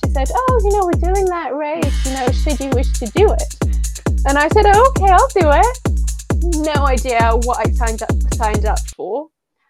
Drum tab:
CC |----------------|x---------------|----------------|----------------|
HH |xxoxxooxxxox----|xxoxxooxxxoxxxox|xxoxxooxxxoxxxox|xxoxxooxxxoxxxox|
SH |----------------|x-xxx-xxx-xxx-xx|x-xxx-xxx-xxx-xx|x-xxx-xxx-xxx-xx|
BD |o---o---o-------|o---o---o---o---|o---o---o-o-o---|o---o---o---o---|

CC |----------------|
HH |xxoxxooxxxoxxxox|
SH |x-xxx-xxx-xxx-xx|
BD |o---o---o-o-o---|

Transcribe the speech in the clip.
She said, "Oh, you know, we're doing that mm. race. You know, should you wish to do it?" And I said, oh, "Okay, I'll do it." No idea what I signed up signed up for.